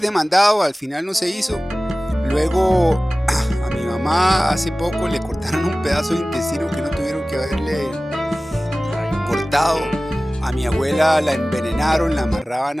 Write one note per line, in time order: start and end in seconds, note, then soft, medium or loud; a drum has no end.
1.14 1.35 A3 medium
1.34 1.54 C4 medium
1.49 2.06 F1 medium
1.49 1.67 F3 medium
1.49 1.73 D4 medium
1.49 1.67 F4 medium
1.49 1.75 D5 medium
1.49 1.68 F5 medium
1.49 high conga soft
1.70 2.04 A3 medium
1.70 2.15 E4 medium
1.70 2.04 A4 medium
1.70 2.04 C5 medium
1.70 2.14 E5 medium
1.70 high conga soft
1.70 high timbale medium
1.70 claves soft
1.90 high conga medium
1.90 high timbale medium
2.09 2.66 C2 medium
2.09 2.27 A3 medium
2.09 2.27 A4 medium
2.09 2.28 C5 medium
2.09 2.35 D5 medium
2.09 high conga soft
2.13 2.35 D4 medium
2.30 2.47 F3 medium
2.30 2.52 C4 medium
2.30 2.48 F4 medium
2.30 2.52 C5 medium
2.30 2.47 F5 medium
2.30 high conga soft
2.30 high timbale medium
2.30 claves medium
2.50 2.84 A3 medium
2.50 2.75 E4 medium
2.50 2.84 A4 medium
2.50 2.84 C5 medium
2.50 2.74 E5 medium
2.50 high conga soft
2.50 high timbale medium
2.69 3.64 B1 medium
2.69 2.94 D5 medium
2.69 high conga medium
2.69 low timbale medium
2.73 2.93 D4 medium
2.90 3.23 F#3 medium
2.90 3.11 C4 medium
2.90 3.23 F#4 medium
2.90 3.12 C5 medium
2.90 3.24 F#5 medium
2.90 high conga medium
2.90 high timbale medium
3.10 4.35 C#4 medium
3.10 4.35 C#5 medium
3.10 high conga soft
3.10 high timbale medium
3.10 claves medium
3.30 3.47 A3 medium
3.30 3.47 A4 medium
3.30 3.47 B4 medium
3.30 high conga soft
3.50 3.67 F#3 medium
3.50 3.67 F#4 medium
3.50 3.68 F#5 medium
3.50 high conga medium
3.50 high timbale medium
3.70 4.27 E2 medium
3.70 4.04 G#3 medium
3.70 4.04 G#4 medium
3.70 4.04 B4 medium
3.70 high conga soft
3.70 high timbale medium
3.70 claves medium
3.90 high conga soft
4.10 4.44 G#3 medium
4.10 4.44 G#4 medium
4.10 4.44 B4 medium
4.10 high conga soft
4.10 high timbale medium
4.30 5.25 A1 medium
4.30 4.55 D4 medium
4.30 4.55 D5 medium
4.30 high conga medium
4.30 high timbale medium
4.30 low timbale medium
4.30 claves medium
4.51 4.68 E3 medium
4.51 4.93 C#4 medium
4.51 4.68 E4 medium
4.51 4.93 C#5 medium
4.51 4.68 E5 medium
4.51 high conga medium
4.71 4.88 E3 medium
4.71 4.88 E4 medium
4.71 4.88 E5 medium
4.71 high conga soft
4.91 5.24 A3 medium
4.91 5.23 E4 medium
4.91 5.24 G#4 medium
4.91 5.25 A4 medium
4.91 5.23 E5 medium
4.91 high conga soft
4.91 high timbale medium
4.91 claves soft
5.11 high conga medium
5.11 high timbale medium
5.31 5.88 E2 medium
5.31 5.48 G#3 medium
5.31 5.48 G#4 medium
5.31 5.48 A4 medium
5.31 high conga soft
5.52 5.68 E3 medium
5.52 5.69 E4 medium
5.52 5.95 F#4 loud
5.52 5.69 E5 medium
5.52 5.95 F#5 medium
5.52 high conga soft
5.52 high timbale medium
5.52 claves medium
5.71 6.05 A3 medium
5.71 6.05 G#4 medium
5.71 6.05 A4 medium
5.71 high conga soft
5.71 high timbale medium
5.91 6.85 E2 medium
5.91 6.36 G#4 medium
5.91 6.35 G#5 medium
5.91 high conga medium
6.12 6.45 E3 medium
6.12 6.45 E4 medium
6.12 6.45 E5 medium
6.12 high conga medium
6.12 high timbale medium
6.31 6.55 E4 medium
6.31 6.55 E5 medium
6.31 high conga soft
6.31 high timbale medium
6.31 claves medium
6.52 6.69 G3 medium
6.52 6.97 D4 medium
6.52 6.69 G4 medium
6.52 6.69 A#4 medium
6.52 6.93 D5 medium
6.52 high conga soft
6.72 6.89 E3 medium
6.72 6.89 E4 medium
6.72 6.89 E5 medium
6.72 high conga medium
6.72 high timbale medium
6.91 7.48 D#2 medium
6.91 7.25 G3 medium
6.91 7.25 G4 medium
6.91 7.26 A#4 medium
6.91 7.53 C#5 medium
6.91 high conga soft
6.91 high timbale medium
6.91 claves medium
6.95 7.57 C#4 medium
7.11 high conga soft
7.32 7.65 G3 medium
7.32 7.65 G4 medium
7.32 7.65 A#4 medium
7.32 high conga soft
7.32 high timbale medium
7.51 8.46 D2 medium
7.51 7.71 A#4 medium
7.51 high conga medium
7.51 high timbale medium
7.51 low timbale medium
7.51 claves medium
7.56 7.74 A#3 medium
7.72 7.88 D3 medium
7.72 7.94 C4 medium
7.72 7.88 D4 medium
7.72 7.93 C5 medium
7.72 7.89 D5 medium
7.72 high conga medium
7.92 8.08 D3 medium
7.92 8.12 D4 medium
7.92 8.08 D4 medium
7.92 8.11 D5 medium
7.92 8.09 D5 medium
7.92 high conga soft
7.92 maracas medium
8.12 8.45 F3 medium
8.12 8.45 E4 medium
8.12 8.55 E4 loud
8.12 8.45 A4 medium
8.12 8.54 E5 medium
8.12 high conga soft
8.12 high timbale medium
8.12 claves medium
8.12 maracas medium
8.32 high conga medium
8.32 high timbale medium
8.32 maracas medium
8.51 9.08 A1 medium
8.51 8.68 F3 medium
8.51 8.75 D4 medium
8.51 8.69 F4 medium
8.51 8.69 A4 medium
8.51 8.74 D5 medium
8.51 high conga soft
8.51 maracas soft
8.71 8.88 D3 medium
8.71 8.95 C4 medium
8.71 8.89 D4 medium
8.71 8.93 C5 medium
8.71 8.89 D5 medium
8.71 high conga soft
8.71 high timbale medium
8.71 claves medium
8.71 maracas medium
8.91 9.24 F3 medium
8.91 9.14 E4 medium
8.91 9.25 F4 medium
8.91 9.25 A4 medium
8.91 9.13 E5 medium
8.91 high conga soft
8.91 high timbale medium
8.91 maracas medium
9.11 10.06 G1 medium
9.11 9.32 F4 medium
9.11 9.32 F5 medium
9.11 high conga medium
9.11 low timbale medium
9.11 maracas medium
9.31 9.65 D3 medium
9.31 9.65 D4 medium
9.31 9.42 G4 loud
9.31 9.65 D5 medium
9.31 9.41 G5 medium
9.31 high conga medium
9.31 high timbale medium
9.31 maracas soft
9.52 10.42 A4 loud
9.52 10.41 A5 medium
9.52 high conga soft
9.52 high timbale medium
9.52 claves medium
9.52 maracas medium
9.72 9.89 F3 medium
9.72 9.89 F4 medium
9.72 9.89 G4 medium
9.72 high conga soft
9.92 10.09 D3 medium
9.92 10.09 D4 medium
9.92 10.09 D5 medium
9.92 high conga medium
9.92 high timbale medium
9.92 maracas medium
10.11 10.67 C2 medium
10.11 10.45 E3 medium
10.11 10.46 E4 medium
10.11 10.46 G4 medium
10.11 high conga soft
10.11 high timbale medium
10.11 claves medium
10.11 maracas soft
10.33 high conga soft
10.33 maracas medium
10.52 10.85 E3 medium
10.52 10.85 E4 medium
10.52 10.86 G4 medium
10.52 high conga soft
10.52 high timbale medium
10.71 11.66 F2 medium
10.71 10.82 A3 medium
10.71 10.81 A4 medium
10.71 high conga medium
10.71 high timbale medium
10.71 claves medium
10.71 maracas medium
10.91 11.09 F3 medium
10.91 11.34 C4 medium
10.91 11.09 F4 medium
10.91 11.34 C5 medium
10.91 11.09 F5 medium
10.91 high conga medium
10.91 maracas soft
11.12 11.29 F3 medium
11.12 11.29 F4 medium
11.12 11.29 F5 medium
11.12 high conga soft
11.12 maracas medium
11.32 11.65 A3 medium
11.32 11.71 D4 loud
11.32 11.65 A4 medium
11.32 11.65 C5 medium
11.32 11.72 D5 medium
11.32 high conga soft
11.32 high timbale medium
11.32 claves medium
11.32 maracas soft
11.52 high conga medium
11.52 high timbale medium
11.52 maracas medium
11.71 12.28 C2 medium
11.71 11.88 A3 medium
11.71 11.92 E4 medium
11.71 11.88 A4 medium
11.71 11.89 C5 medium
11.71 11.94 E5 medium
11.71 high conga soft
11.71 maracas soft
11.91 12.08 F3 medium
11.91 12.31 D4 medium
11.91 12.08 F4 medium
11.91 12.32 D5 medium
11.91 12.09 F5 medium
11.91 high conga soft
11.91 high timbale medium
11.91 claves medium
11.91 maracas medium
12.12 12.42 A3 medium
12.12 12.42 A4 medium
12.12 12.42 C5 medium
12.12 high conga soft
12.12 high timbale medium
12.31 12.42 E2 medium
12.31 12.42 C4 medium
12.31 12.42 C5 medium
12.31 high conga medium
12.31 maracas medium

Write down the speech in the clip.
demandado, al final no se hizo. Luego a mi mamá hace poco le cortaron un pedazo de intestino que no tuvieron que haberle Ay, cortado. A mi abuela la envenenaron, la amarraban